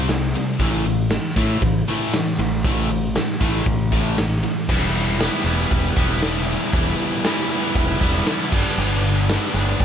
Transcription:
Already playing: picked electric bass C2
0.09 overdriven electric guitar C3 G3, snare, open hi-hat
0.34 overdriven electric guitar C3 G3, open hi-hat
0.59 picked electric bass A1, overdriven electric guitar A2 E3 A3, kick, open hi-hat
0.85 overdriven electric guitar A2 E3, open hi-hat
1.10 overdriven electric guitar A2 E3, snare, open hi-hat
1.36 picked electric bass A2, overdriven electric guitar A2 E3 A3, kick, open hi-hat
1.62 picked electric bass A1, overdriven electric guitar A2 E3, kick, open hi-hat
1.87 overdriven electric guitar A2 E3 A3, open hi-hat
2.13 overdriven electric guitar A2 E3, snare, open hi-hat
2.39 picked electric bass A1, overdriven electric guitar A2 E3, open hi-hat
2.64 overdriven electric guitar A2 E3 A3, kick, open hi-hat
2.89 overdriven electric guitar A2 E3, open hi-hat
3.15 overdriven electric guitar A2 E3, snare, open hi-hat
3.40 picked electric bass A1, overdriven electric guitar A2 E3 A3, kick, open hi-hat
3.66 picked electric bass A1, overdriven electric guitar A2 E3, kick, open hi-hat
3.92 overdriven electric guitar A2 E3 A3, kick, open hi-hat
4.18 overdriven electric guitar A2 E3, snare, open hi-hat
4.43 overdriven electric guitar A2 E3, open hi-hat
4.69 picked electric bass E1, overdriven electric guitar E3 G3 B3 E4, kick, crash
5.19 overdriven electric guitar E3 G3 B3 E4, snare, open hi-hat
5.44 picked electric bass E1, overdriven electric guitar G3 B3 E4
5.71 picked electric bass E1, kick, open hi-hat
5.96 picked electric bass E1, overdriven electric guitar G3 B3 E4, kick
6.10 snare
6.22 overdriven electric guitar E3 G3 B3 E4, snare, open hi-hat
6.73 picked electric bass E1, overdriven electric guitar E3 G3 B3 E4, kick, open hi-hat
7.24 overdriven electric guitar E3 G3 B3 E4, snare, open hi-hat
7.51 overdriven electric guitar G3 B3 E4
7.75 picked electric bass E1, kick, open hi-hat
7.89 snare
8.01 picked electric bass E1, overdriven electric guitar G3 B3 E4, kick
8.15 snare
8.27 overdriven electric guitar E3 G3 B3 E4, snare, open hi-hat
8.52 picked electric bass G1, overdriven electric guitar G2 D3 G3 B3 D4, kick, crash
8.78 picked electric bass G1, overdriven electric guitar G2 D3 G3 B3 D4
9.29 overdriven electric guitar D3 G3 B3 D4, snare, open hi-hat
9.54 picked electric bass G1, overdriven electric guitar G3 B3 D4
9.80 picked electric bass G1, kick, open hi-hat

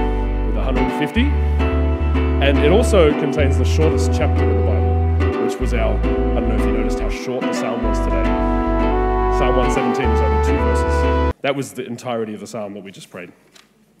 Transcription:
Already playing: sub bass G1, hollow-body jazz guitar B3 D4 F#4 A4
0.76 hollow-body jazz guitar B3 D4 F#4 A4
0.88 hollow-body jazz guitar B3 D4 F#4 A4
1.16 sub bass D2
1.59 hollow-body jazz guitar C4 E4 F#4 A4
1.72 sub bass D2
2.00 sub bass D2
2.14 hollow-body jazz guitar C4 E4 F#4 A4
2.55 hollow-body jazz guitar C4 E4 F#4 A4
3.10 hollow-body jazz guitar B3 D4 F#4 G4
3.39 sub bass E2
3.81 hollow-body jazz guitar B3 D4 F#4 G4
3.94 sub bass E2
4.21 sub bass E2
4.36 hollow-body jazz guitar B3 D4 F#4 G4
5.20 hollow-body jazz guitar B3 D4 F#4 G4
5.32 hollow-body jazz guitar B3 D4 F#4 G4
5.61 sub bass A1
6.03 hollow-body jazz guitar B3 C4 E4 G4
6.17 sub bass A1
6.44 sub bass A1
6.58 hollow-body jazz guitar B3 C4 E4 G4
6.71 sub bass E1
7.00 sub bass E1
7.41 hollow-body jazz guitar B3 C4 E4 B4
7.53 hollow-body jazz guitar B3 D4 F#4 D5
7.83 sub bass G1, muted trumpet E4
8.11 muted trumpet E4
8.24 hollow-body jazz guitar B3 D4 F#4 A4
8.38 sub bass G1
8.66 sub bass G1
8.79 hollow-body jazz guitar B3 D4 F#4 A4
8.92 muted trumpet F#4
9.63 hollow-body jazz guitar B3 D4 F#4 A4
9.75 hollow-body jazz guitar B3 D4 F#4 A4, muted trumpet G4
10.03 sub bass D2, muted trumpet A4
10.47 hollow-body jazz guitar C4 E4 F#4 A4
10.59 sub bass D2, muted trumpet B4
10.87 sub bass D2
11.03 hollow-body jazz guitar C4 E4 F#4 A4

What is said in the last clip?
with 150. And it also contains the shortest chapter in the Bible, which was our, I don't know if you noticed how short the psalm was today. Psalm 117 is only two verses. That was the entirety of the psalm that we just prayed.